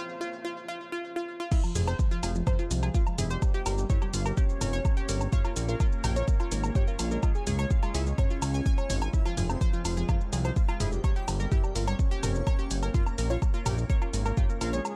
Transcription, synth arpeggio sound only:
0.21 0.24 F4 loud
0.45 0.47 F4 loud
0.68 0.71 F4 loud
0.92 0.95 F4 loud
1.16 1.19 F4 loud
1.40 1.43 F4 loud
1.52 1.56 F4 medium
1.75 1.80 G#4 medium
1.88 1.92 C5 loud
2.11 2.14 F4 loud
2.23 2.30 G#4 medium
2.47 2.50 C5 loud
2.59 2.66 F4 medium
2.83 2.90 G#4 medium
2.94 2.99 F4 medium
3.18 3.23 G#4 medium
3.30 3.35 C5 loud
3.54 3.57 G4 loud
3.66 3.73 A#4 medium
3.90 3.93 C#5 loud
4.02 4.09 G4 medium
4.26 4.33 A#4 medium
4.37 4.42 G4 medium
4.61 4.66 A#4 medium
4.73 4.78 C#5 loud
4.97 5.00 G4 loud
5.09 5.16 A#4 medium
5.33 5.35 C#5 loud
5.45 5.52 F4 medium
5.69 5.76 A#4 medium
5.80 5.85 F4 medium
6.04 6.09 A#4 medium
6.16 6.21 C#5 loud
6.40 6.43 F4 loud
6.52 6.59 A#4 medium
6.76 6.78 C#5 loud
6.88 6.95 F4 medium
7.11 7.18 A#4 medium
7.23 7.28 F4 medium
7.47 7.52 G#4 medium
7.59 7.64 C#5 loud
7.83 7.86 F4 loud
7.95 8.02 G#4 medium
8.18 8.21 C#5 loud
8.30 8.37 F4 medium
8.54 8.61 G#5 medium
8.66 8.71 G#5 loud
8.78 8.83 C#5 medium
8.90 8.97 C#5 medium
9.02 9.05 G#5 medium
9.26 9.28 F4 loud
9.37 9.45 G#4 medium
9.61 9.64 C5 loud
9.73 9.80 F4 medium
9.97 10.04 G#4 medium
10.09 10.14 F4 medium
10.33 10.37 G#4 medium
10.45 10.49 C5 loud
10.68 10.71 F4 loud
10.80 10.88 G#4 medium
11.04 11.07 C#5 loud
11.16 11.23 G4 medium
11.40 11.47 A#4 medium
11.52 11.56 G4 medium
11.75 11.80 A#4 medium
11.87 11.92 C#5 loud
12.11 12.14 G4 loud
12.23 12.30 A#4 medium
12.47 12.50 C#5 loud
12.59 12.66 G4 medium
12.83 12.90 A#4 medium
12.94 12.99 F4 medium
13.18 13.23 A#4 medium
13.30 13.35 C#5 loud
13.54 13.57 F4 loud
13.66 13.73 A#4 medium
13.90 13.93 C#5 loud
14.02 14.09 F4 medium
14.26 14.33 A#4 medium
14.37 14.42 F4 medium
14.61 14.66 A#4 medium
14.73 14.78 C#5 loud

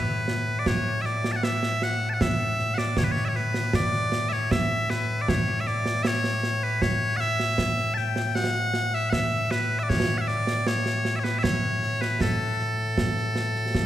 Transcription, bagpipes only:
0.00 13.86 A2 medium
0.00 0.59 B4 loud
0.59 0.67 D5 medium
0.67 1.02 C#5 medium
1.01 1.06 E5 medium
1.06 1.32 D5 medium
1.32 1.36 A5 medium
1.36 1.44 F#5 medium
1.44 1.83 E5 medium
1.83 2.09 F#5 medium
2.09 2.14 A5 medium
2.14 2.21 F#5 medium
2.21 2.74 E5 loud
2.74 2.98 D5 medium
2.74 2.78 F#5 medium
2.98 3.04 C#5 medium
3.04 3.12 B4 medium
3.12 3.25 C#5 medium
3.25 3.36 C#5 medium
3.25 3.29 E5 medium
3.36 3.75 B4 medium
3.75 4.29 D5 loud
4.29 4.51 C#5 medium
4.29 4.33 E5 medium
4.51 4.90 E5 medium
4.90 5.22 B4 medium
5.22 5.29 D5 medium
5.29 5.60 C#5 medium
5.60 5.67 E5 medium
5.67 6.03 D5 medium
6.03 6.07 E5 loud
6.07 6.63 C#5 loud
6.63 6.82 B4 medium
6.82 7.17 C#5 medium
7.17 7.94 E5 loud
7.17 7.20 F#5 loud
7.94 8.35 G5 medium
7.94 7.98 A5 medium
8.35 8.94 F#5 loud
8.94 9.10 E5 medium
9.10 9.51 E5 loud
9.10 9.13 F#5 loud
9.51 9.79 B4 loud
9.79 9.83 E5 medium
9.83 9.89 D5 medium
9.89 10.18 C#5 loud
10.18 10.28 E5 medium
10.18 10.21 F#5 medium
10.28 10.67 D5 medium
10.67 11.16 C#5 medium
11.16 11.24 C#5 medium
11.16 11.19 E5 medium
11.24 11.39 B4 medium
11.39 11.43 E5 medium
11.43 12.01 C#5 medium
12.01 12.21 B4 medium
12.21 13.86 A4 medium

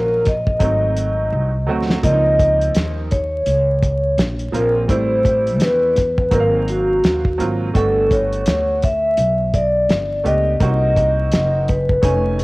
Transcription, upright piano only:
0.00 0.23 F#3 medium
0.00 0.23 A#3 medium
0.00 0.23 C#4 medium
0.00 0.24 F4 medium
0.59 1.49 F#3 medium
0.59 1.49 A3 medium
0.59 1.49 C4 medium
0.59 1.50 D#4 medium
1.67 1.95 F#3 medium
1.67 1.96 A3 medium
1.67 1.96 C4 medium
1.67 1.97 F#4 medium
2.03 3.08 F3 medium
2.03 3.09 A#3 medium
2.03 3.09 C4 medium
2.03 2.12 D4 medium
2.12 3.13 D#4 medium
4.52 4.81 F3 medium
4.52 4.81 A#3 medium
4.52 4.82 C4 medium
4.52 4.82 F4 medium
4.88 5.94 G3 medium
4.88 5.94 A3 medium
4.88 5.95 C4 medium
4.88 5.95 E4 medium
6.31 7.20 F#3 medium
6.31 7.20 A#3 medium
6.31 7.21 C4 medium
6.31 6.40 D#4 medium
6.40 7.24 F5 medium
7.38 7.67 F#3 medium
7.38 7.67 A#3 medium
7.38 7.67 C4 medium
7.38 7.68 F4 medium
7.73 8.79 A3 medium
7.73 8.80 B3 medium
7.73 8.80 D4 medium
7.73 8.80 F#4 medium
10.24 10.52 A3 medium
10.24 10.53 B3 medium
10.24 10.53 D4 medium
10.24 10.53 G4 medium
10.60 11.65 A#3 medium
10.60 11.66 C4 medium
10.60 10.69 C#4 medium
10.60 11.67 F#4 medium
10.68 11.69 D#4 medium
12.02 12.43 A3 medium
12.02 12.43 C#4 medium
12.02 12.43 D#4 medium
12.02 12.43 G#5 medium

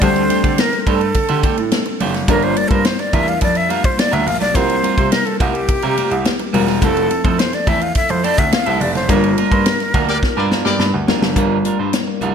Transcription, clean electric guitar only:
0.01 0.21 A3 medium
0.01 0.22 D4 medium
0.01 0.22 G4 loud
0.01 0.22 C5 loud
0.29 0.44 A3 medium
0.29 0.43 D4 medium
0.29 0.43 G4 medium
0.29 0.43 C5 medium
0.44 0.60 A3 medium
0.44 0.60 D4 medium
0.44 0.60 G4 medium
0.44 0.60 D5 medium
0.72 muted clean electric guitar stroke soft
0.87 1.07 A3 medium
0.87 1.01 D4 medium
0.87 1.00 G4 medium
0.87 1.00 C5 medium
1.01 muted clean electric guitar stroke soft
1.15 muted clean electric guitar stroke soft
1.29 1.42 A3 medium
1.29 1.42 D4 medium
1.29 1.43 G4 medium
1.29 1.43 C5 medium
1.43 1.59 A3 medium
1.43 1.58 D4 medium
1.43 1.57 G4 medium
1.43 1.57 C5 medium
1.58 muted clean electric guitar stroke medium
1.72 muted clean electric guitar stroke soft
1.86 muted clean electric guitar stroke soft
2.00 2.20 A3 medium
2.00 2.14 D4 medium
2.00 2.14 G4 medium
2.00 2.13 C5 medium
2.14 muted clean electric guitar stroke soft
2.29 2.54 G3 medium
2.29 2.55 D4 loud
2.29 2.55 F4 loud
2.29 2.55 A#4 loud
2.56 muted clean electric guitar stroke soft
2.71 2.87 G3 soft
2.71 2.87 D4 soft
2.71 2.87 F4 medium
2.71 2.87 C5 medium
3.00 muted clean electric guitar stroke medium
3.13 3.33 G3 medium
3.13 3.27 D4 loud
3.13 3.27 F4 medium
3.13 3.26 A#4 medium
3.28 muted clean electric guitar stroke soft
3.56 muted clean electric guitar stroke soft
3.69 3.90 G3 medium
3.69 3.83 D4 medium
3.69 3.83 F4 medium
3.69 3.82 A#4 medium
3.84 muted clean electric guitar stroke soft
3.98 muted clean electric guitar stroke soft
4.12 4.25 G3 medium
4.12 4.25 D4 medium
4.12 4.26 F4 medium
4.12 4.26 A#4 medium
4.26 muted clean electric guitar stroke soft
4.41 muted clean electric guitar stroke medium
4.54 4.75 G3 medium
4.54 4.75 C4 loud
4.54 4.75 F4 loud
4.54 4.75 A#4 loud
4.83 4.98 G3 medium
4.83 4.97 C4 medium
4.83 4.97 F4 medium
4.83 4.97 A#4 medium
4.97 5.14 G3 medium
4.97 5.14 C4 medium
4.97 5.13 F4 medium
4.97 5.13 C5 medium
5.26 muted clean electric guitar stroke soft
5.40 5.60 G3 medium
5.40 5.54 C4 medium
5.40 5.54 F4 medium
5.40 5.53 A#4 loud
5.54 muted clean electric guitar stroke soft
5.69 muted clean electric guitar stroke soft
5.83 5.96 G3 medium
5.83 5.96 C4 medium
5.83 5.97 F4 medium
5.83 5.97 A#4 medium
5.97 6.13 G3 medium
5.97 6.11 C4 medium
5.97 6.10 F4 medium
5.97 6.10 A#4 medium
6.11 muted clean electric guitar stroke medium
6.25 muted clean electric guitar stroke medium
6.40 muted clean electric guitar stroke soft
6.53 6.68 G3 loud
6.53 6.68 C4 medium
6.53 6.67 F4 medium
6.53 6.66 A#4 medium
6.68 6.81 G3 soft
6.68 6.81 C4 medium
6.68 6.82 F4 medium
6.68 6.83 A#4 medium
6.82 7.08 A3 medium
6.82 7.08 C4 loud
6.82 7.08 E4 medium
6.82 7.09 A4 medium
7.10 muted clean electric guitar stroke soft
7.24 7.41 A3 soft
7.24 7.40 C4 medium
7.24 7.40 E4 medium
7.24 7.40 C5 medium
7.53 muted clean electric guitar stroke medium
7.67 7.87 A3 loud
7.67 7.82 C4 loud
7.67 7.81 E4 loud
7.67 7.81 A4 loud
7.82 muted clean electric guitar stroke soft
8.10 muted clean electric guitar stroke medium
8.24 8.44 A3 medium
8.24 8.38 C4 medium
8.24 8.37 E4 medium
8.24 8.37 A4 medium
8.38 muted clean electric guitar stroke medium
8.52 muted clean electric guitar stroke soft
8.66 8.80 A3 medium
8.66 8.80 C4 medium
8.66 8.80 E4 medium
8.66 8.81 A4 medium
8.81 muted clean electric guitar stroke soft
8.95 muted clean electric guitar stroke soft
9.10 9.29 A#3 medium
9.10 9.29 D4 medium
9.10 9.30 F4 loud
9.10 9.30 A#4 medium
9.38 9.52 A#3 medium
9.38 9.52 D4 medium
9.38 9.51 F4 medium
9.38 9.52 A#4 medium
9.52 9.68 A#3 medium
9.52 9.68 D4 medium
9.52 9.68 F4 medium
9.52 9.67 C5 medium
9.80 muted clean electric guitar stroke medium
9.94 10.14 A#3 loud
9.94 10.08 D4 medium
9.94 10.08 F4 medium
9.94 10.07 A#4 loud
10.08 muted clean electric guitar stroke soft
10.23 muted clean electric guitar stroke soft
10.37 10.49 A#3 medium
10.37 10.50 D4 medium
10.37 10.50 F4 medium
10.37 10.51 A#4 medium
10.50 10.66 A#3 medium
10.50 10.65 D4 medium
10.50 10.65 F4 medium
10.50 10.64 A#4 medium
10.65 muted clean electric guitar stroke soft
10.79 muted clean electric guitar stroke soft
10.94 muted clean electric guitar stroke medium
11.08 11.28 A#3 medium
11.08 11.22 D4 medium
11.08 11.22 F4 medium
11.08 11.21 A#4 medium
11.22 muted clean electric guitar stroke soft
11.37 11.56 G3 medium
11.37 11.56 D4 loud
11.37 11.57 F4 medium
11.37 11.57 A#4 loud
11.65 11.80 G3 medium
11.65 11.79 D4 medium
11.65 11.79 F4 medium
11.65 11.79 A#4 medium
11.79 11.95 G3 soft
11.79 11.95 D4 medium
11.79 11.95 F4 medium
11.79 11.95 C5 medium
12.07 muted clean electric guitar stroke soft
12.21 12.35 G3 medium
12.21 12.35 D4 loud
12.21 12.35 F4 loud
12.21 12.35 A#4 loud

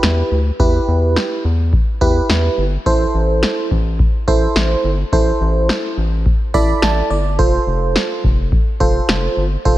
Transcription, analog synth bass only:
0.03 0.23 E2 loud
0.31 0.51 D2 medium
0.60 0.79 E2 loud
0.88 1.18 E2 loud
1.45 1.74 E2 loud
2.01 2.21 E2 loud
2.29 2.49 E2 loud
2.58 2.78 G1 medium
2.86 3.06 A1 loud
3.14 3.44 A1 loud
3.71 4.01 A1 loud
4.28 4.47 A1 loud
4.56 4.76 A1 loud
4.84 5.04 G1 medium
5.12 5.32 A1 loud
5.41 5.71 A1 loud
5.97 6.27 A1 medium
6.54 6.74 A1 medium
6.82 7.02 A1 loud
7.10 7.40 G1 medium
7.39 7.59 F1 loud
7.67 7.97 F1 loud
8.24 8.54 F1 loud
8.80 9.00 F1 loud
9.09 9.29 F1 loud
9.37 9.57 G1 medium
9.65 9.77 F1 loud

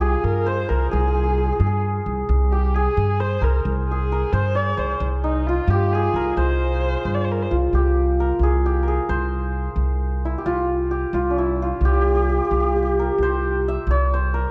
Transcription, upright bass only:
0.00 0.14 C2 medium
0.24 0.63 G2 medium
0.70 0.89 C2 medium
0.93 1.50 C2 medium
1.60 1.99 G2 medium
2.06 2.25 C2 medium
2.29 2.86 C2 medium
2.97 3.35 G2 medium
3.41 3.61 C2 medium
3.65 4.22 C2 medium
4.33 4.71 G2 loud
4.78 4.97 C2 medium
5.00 5.58 C2 loud
5.68 6.06 G2 loud
6.14 6.33 C2 medium
6.37 6.94 C2 medium
7.05 7.43 G2 medium
7.51 7.70 C2 medium
7.73 8.30 C2 medium
8.39 8.97 C2 medium
9.09 9.67 C2 medium
9.76 10.34 C2 medium
10.46 11.03 C2 medium
11.13 11.71 C2 medium
11.81 12.39 C2 medium
12.51 13.08 C2 medium
13.18 13.76 C2 medium
13.87 14.44 C2 medium

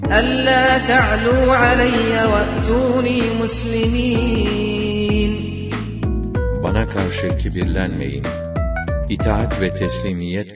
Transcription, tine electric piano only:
0.03 0.99 C#4 medium
0.03 0.99 D4 medium
0.03 1.00 E4 medium
0.03 1.00 A4 medium
1.61 2.25 C#4 medium
1.61 2.26 D4 medium
1.61 2.26 E4 medium
1.65 2.26 A4 medium
2.23 3.27 A#3 medium
2.23 3.28 C4 medium
2.23 3.28 F4 medium
2.27 3.29 A4 medium
4.13 4.87 A#3 medium
4.13 4.87 C4 medium
4.13 4.88 F4 medium
4.17 4.89 A#4 medium
5.09 7.58 F#3 soft
5.09 6.02 G#3 medium
5.09 6.02 B3 soft
5.09 6.03 E4 medium
6.03 6.32 G#3 soft
6.03 6.32 A3 soft
6.03 6.33 B3 soft
6.03 6.33 E4 medium
6.03 6.38 F#4 medium
6.36 6.66 B4 medium
6.68 7.01 A#4 medium
6.98 7.19 A4 medium
7.18 7.32 C#5 medium
7.61 8.06 G3 medium
7.61 8.07 B3 soft
7.61 8.07 C4 soft
7.61 8.07 D4 medium
8.25 8.55 D5 medium
8.57 8.77 E5 medium
8.76 8.82 F#5 loud
8.88 9.03 D5 loud
9.20 9.53 E5 medium
9.51 9.84 D5 medium
9.82 10.09 C5 medium

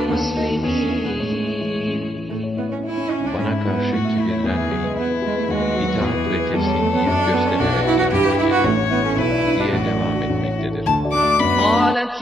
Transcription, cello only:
0.09 0.17 B3 medium
0.36 0.44 D#4 medium
0.63 1.04 C#4 medium
1.05 1.10 B3 soft
1.19 1.73 A3 soft
2.30 2.38 A3 medium
2.58 2.63 B3 medium
2.72 2.77 C#4 medium
2.85 3.13 E4 medium
3.11 3.28 C#4 medium
3.26 3.38 D4 medium
3.39 3.47 C#4 medium
3.66 3.93 B3 medium
3.92 4.45 A3 medium
4.46 4.72 E3 medium
4.71 4.87 F#3 medium
4.85 4.98 G#3 medium
4.99 5.07 B3 medium
5.25 5.37 G#3 medium
5.38 5.43 A3 medium
5.50 5.78 G#3 medium
5.76 6.05 F#3 medium
6.03 6.57 E3 medium
6.55 6.81 G3 medium
6.81 6.87 A3 medium
6.95 7.08 B3 medium
7.08 7.35 D4 loud
7.34 7.48 B3 medium
7.47 7.61 C#4 medium
7.59 7.85 D4 loud
7.85 7.98 E4 loud
7.99 8.04 F#4 medium
8.11 8.37 G4 loud
8.38 8.44 E4 loud
8.51 8.64 F#4 loud
8.65 8.73 A3 loud
8.90 9.04 B3 medium
9.05 9.17 C#4 medium
9.18 9.61 E4 loud
9.60 9.75 D4 medium
9.74 10.58 A3 medium
10.86 10.94 A3 medium
11.13 11.40 D4 medium
11.40 11.80 B3 medium
11.81 11.87 A3 medium

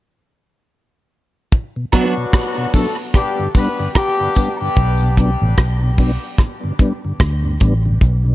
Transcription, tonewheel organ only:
1.76 1.85 B2 medium
1.93 2.06 F#3 medium
1.93 2.06 B3 medium
1.93 2.06 D4 medium
2.17 2.26 B2 medium
2.58 2.67 B2 medium
2.74 2.87 F#3 medium
2.74 2.87 B3 medium
2.74 2.87 D4 medium
3.39 3.48 G2 medium
3.39 3.48 D3 medium
3.56 3.68 G3 medium
3.56 3.68 B3 medium
3.56 3.69 D4 medium
3.80 3.88 G2 medium
3.80 3.88 D3 medium
4.20 4.29 G2 medium
4.20 4.29 D3 medium
4.36 4.49 G3 medium
4.36 4.49 B3 medium
4.36 4.50 D4 medium
4.61 4.70 G2 medium
4.61 4.70 D3 medium
5.02 5.10 B2 medium
5.18 5.31 F#3 medium
5.18 5.31 B3 medium
5.18 5.31 D4 medium
5.42 5.51 B2 medium
5.83 5.91 B2 medium
5.99 6.11 F#3 medium
5.99 6.12 B3 medium
5.99 6.12 D4 medium
6.64 6.72 G2 medium
6.64 6.72 D3 medium
6.80 6.93 G3 medium
6.80 6.93 B3 medium
6.80 6.93 D4 medium
7.04 7.13 G2 medium
7.04 7.13 D3 medium
7.45 7.53 G2 medium
7.45 7.53 D3 medium
7.61 7.74 G3 medium
7.61 7.74 B3 medium
7.61 7.74 D4 medium
7.86 7.94 G2 medium
7.86 7.94 D3 medium
8.26 8.35 B2 medium

